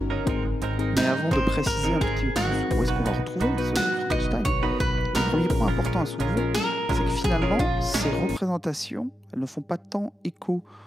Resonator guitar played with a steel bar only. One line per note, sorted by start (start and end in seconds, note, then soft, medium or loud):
0.97 1.33 D#4 medium
1.33 1.66 C5 medium
1.67 2.03 A#4 medium
2.01 2.34 G#4 medium
2.36 2.85 F#4 medium
3.77 4.12 F#4 medium
4.11 4.44 D#5 medium
4.45 4.80 C#5 loud
4.80 5.15 B4 medium
5.16 5.64 A#4 medium
6.55 7.24 A#4 loud
7.24 7.60 G#4 medium
7.60 7.94 F4 medium
7.94 8.37 D#4 medium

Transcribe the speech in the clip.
Mais avant de préciser un tout petit peu plus où est-ce qu'on va retrouver ce Frankenstein, le premier point important à soulever, c'est que finalement, ces représentations, elles ne font pas tant écho